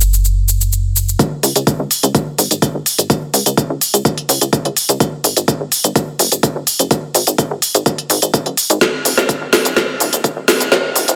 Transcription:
Already playing: analog synth bass F#1
0.01 shaker
0.14 shaker
0.25 shaker
0.49 shaker
0.61 shaker
0.73 shaker
0.96 shaker
1.09 shaker
1.19 kick, closed hi-hat, shaker
1.43 analog synth bass C#2, open hi-hat, shaker
1.56 analog synth bass C#2, closed hi-hat, shaker
1.67 kick, closed hi-hat, shaker
1.79 analog synth bass C#2
1.91 open hi-hat, shaker
2.03 analog synth bass C#2, closed hi-hat, shaker
2.15 kick, closed hi-hat, shaker
2.38 analog synth bass G#1, open hi-hat, shaker
2.51 analog synth bass G#1, closed hi-hat, shaker
2.62 kick, closed hi-hat, shaker
2.75 analog synth bass G#1
2.86 open hi-hat, shaker
2.98 analog synth bass G#1, closed hi-hat, shaker
3.10 kick, closed hi-hat, shaker
3.34 analog synth bass C#2, open hi-hat, shaker
3.46 analog synth bass C#2, closed hi-hat, shaker
3.57 kick, closed hi-hat, shaker
3.70 analog synth bass C#2
3.81 open hi-hat, shaker
3.94 analog synth bass C#2, closed hi-hat, shaker
4.05 kick, closed hi-hat, shaker
4.18 closed hi-hat
4.29 analog synth bass C#2, open hi-hat, shaker
4.41 analog synth bass C#2, closed hi-hat, shaker
4.53 kick, closed hi-hat, shaker
4.65 analog synth bass C#2, closed hi-hat
4.77 open hi-hat, shaker
4.89 analog synth bass C#2, closed hi-hat, shaker
5.00 kick, closed hi-hat, shaker
5.24 analog synth bass G#1, open hi-hat, shaker
5.37 analog synth bass G#1, closed hi-hat, shaker
5.48 kick, closed hi-hat, shaker
5.60 analog synth bass G#1
5.72 open hi-hat, shaker
5.84 analog synth bass G#1, closed hi-hat, shaker
5.96 kick, closed hi-hat, shaker
6.19 analog synth bass F#1, open hi-hat, shaker
6.32 analog synth bass F#1, closed hi-hat, shaker
6.43 kick, closed hi-hat, shaker
6.56 analog synth bass F#1
6.67 open hi-hat, shaker
6.79 analog synth bass F#1, closed hi-hat, shaker
6.91 kick, closed hi-hat, shaker
7.15 analog synth bass G#1, open hi-hat, shaker
7.27 analog synth bass G#1, closed hi-hat, shaker
7.38 kick, closed hi-hat, shaker
7.51 analog synth bass G#1
7.62 open hi-hat, shaker
7.75 analog synth bass G#1, closed hi-hat, shaker
7.86 kick, closed hi-hat, shaker
7.98 closed hi-hat
8.10 analog synth bass G#1, open hi-hat, shaker
8.22 analog synth bass G#1, closed hi-hat, shaker
8.34 kick, closed hi-hat, shaker
8.46 analog synth bass F#1, closed hi-hat
8.57 open hi-hat, shaker
8.70 analog synth bass G#1, closed hi-hat, shaker
8.81 kick, snare, closed hi-hat, shaker
9.05 analog synth bass F1, open hi-hat, shaker
9.18 analog synth bass F1, snare, closed hi-hat, shaker
9.29 kick, closed hi-hat, shaker
9.41 analog synth bass F1
9.53 snare, open hi-hat, shaker
9.65 analog synth bass F1, closed hi-hat, shaker
9.77 kick, snare, closed hi-hat, shaker
10.00 analog synth bass D#1, open hi-hat, shaker
10.13 analog synth bass D#1, closed hi-hat, shaker
10.24 kick, closed hi-hat, shaker
10.37 analog synth bass D#1
10.48 snare, open hi-hat, shaker
10.60 analog synth bass D#1, closed hi-hat, shaker
10.72 kick, snare, closed hi-hat, shaker
10.96 analog synth bass F1, open hi-hat, shaker
11.08 analog synth bass F1, closed hi-hat, shaker

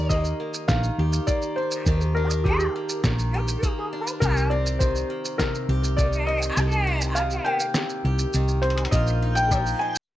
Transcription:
Already playing: fingered electric bass D#2, steel-string acoustic guitar D#3 D#4 G4, felt piano D5
0.09 steel-string acoustic guitar A#3, felt piano D#5, kick, shaker
0.24 shaker
0.40 steel-string acoustic guitar A#3
0.54 shaker
0.68 fingered electric bass A#1, steel-string acoustic guitar D#3, felt piano F5, kick, snare, shaker
0.83 shaker
0.98 fingered electric bass D#2, steel-string acoustic guitar G4
1.13 shaker
1.27 steel-string acoustic guitar A#3, felt piano D5, kick, shaker
1.42 shaker
1.56 steel-string acoustic guitar D4, felt piano C5
1.71 shaker
1.86 fingered electric bass D#2, steel-string acoustic guitar D#3 G4, kick, shaker
2.01 shaker
2.15 steel-string acoustic guitar D4, felt piano A#4
2.30 shaker
2.44 steel-string acoustic guitar A#3, felt piano G4, kick
2.51 felt piano G#4
2.58 felt piano G4, shaker
2.76 steel-string acoustic guitar A#3
2.89 shaker
3.04 fingered electric bass A#1, steel-string acoustic guitar D#3, kick, snare, shaker
3.19 shaker
3.34 steel-string acoustic guitar G4
3.48 shaker
3.63 steel-string acoustic guitar A#3, kick, shaker
3.93 steel-string acoustic guitar D4
4.07 shaker
4.20 fingered electric bass C2, steel-string acoustic guitar C3 G4, felt piano A#4, kick, shaker
4.37 shaker
4.50 steel-string acoustic guitar C4, felt piano D5
4.66 shaker
4.79 steel-string acoustic guitar D#3, felt piano C5, kick, shaker
4.95 shaker
5.10 steel-string acoustic guitar A#3
5.25 shaker
5.38 steel-string acoustic guitar C3, felt piano A#4, kick, snare, shaker
5.55 shaker
5.69 fingered electric bass C2, steel-string acoustic guitar G4
5.84 shaker
5.97 steel-string acoustic guitar D#3, felt piano D5, kick, shaker
6.13 shaker
6.27 steel-string acoustic guitar C4, felt piano D#5
6.42 shaker
6.57 fingered electric bass C2, steel-string acoustic guitar C3 G4, shaker
6.71 shaker
6.87 steel-string acoustic guitar C4
7.01 shaker
7.15 steel-string acoustic guitar D#3, felt piano F5, shaker
7.30 shaker
7.45 steel-string acoustic guitar A#3, felt piano G5
7.60 shaker
7.74 steel-string acoustic guitar C3, snare, shaker
7.89 shaker
8.04 fingered electric bass C2, steel-string acoustic guitar G4
8.19 shaker
8.33 fingered electric bass C2, steel-string acoustic guitar D#3, shaker
8.48 shaker
8.62 steel-string acoustic guitar C4, felt piano C5, closed hi-hat
8.70 closed hi-hat
8.78 closed hi-hat
8.85 closed hi-hat
8.91 fingered electric bass A#1, steel-string acoustic guitar A#2 F4, felt piano D#5, synth texture G5 G6, kick, shaker
9.07 shaker
9.22 steel-string acoustic guitar D#4
9.35 felt piano G5, shaker
9.51 steel-string acoustic guitar F3, kick, shaker
9.66 shaker
9.79 steel-string acoustic guitar G#3, felt piano G#5

